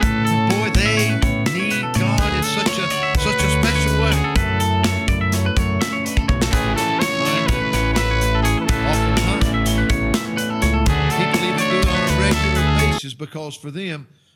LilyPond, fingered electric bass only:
\new Staff \with { instrumentName = "Fingered electric bass" } { \clef bass \time 9/8 \key d \major \tempo 4. = 83 a,4. a,4 a,8 r4 a,8 | d,8 r4. d,16 r16 d,2 | fis,4. fis,4 fis,8 r4 b,,8 | a,,8 r4. a,,16 r16 a,,2 |
a,,4. a,,4 a,,8 r4 cis,8 | d,8 r4. d,16 r16 d,2 | }